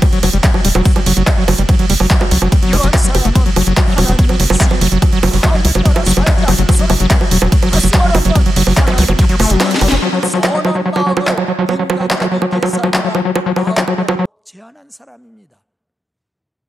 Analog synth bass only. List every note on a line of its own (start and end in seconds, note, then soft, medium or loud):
0.23 0.30 F#1 medium
0.33 0.40 F#1 medium
0.65 0.71 E1 medium
0.75 0.82 E1 medium
1.06 1.13 F#1 loud
1.17 1.24 F#1 medium
1.48 1.55 F#1 loud
1.58 1.65 F#1 medium
1.90 1.96 F#1 medium
2.00 2.07 F#1 medium
2.31 2.38 C#2 loud
2.42 2.49 F#1 medium
2.73 2.80 F#1 loud
2.83 2.90 F#1 medium
3.15 3.21 F#1 medium
3.25 3.32 F#1 medium
3.56 3.63 F#1 medium
3.67 3.74 F#1 medium
3.98 4.05 E1 loud
4.08 4.15 E1 medium
4.40 4.47 F#1 loud
4.50 4.57 F#1 medium
4.81 4.88 F#1 loud
4.92 4.99 F#1 medium
5.23 5.30 F#1 loud
5.33 5.40 F#1 medium
5.65 5.71 C#2 loud
5.75 5.82 F#1 medium
6.06 6.13 F#1 loud
6.17 6.24 F#1 medium
6.48 6.55 F#1 loud
6.58 6.65 F#1 medium
6.90 6.97 F#1 medium
7.00 7.07 F#1 medium
7.31 7.38 E1 loud
7.42 7.49 E1 medium
7.73 7.80 F#1 loud
7.83 7.90 F#1 medium
8.15 8.21 F#1 medium
8.25 8.32 F#1 medium
8.56 8.63 F#1 medium
8.67 8.74 F#1 medium
8.98 9.05 C#2 loud
9.08 9.15 F#1 medium
9.40 9.46 F#1 loud
9.50 9.57 F#1 medium
9.81 9.88 F#1 medium
9.92 9.99 F#1 medium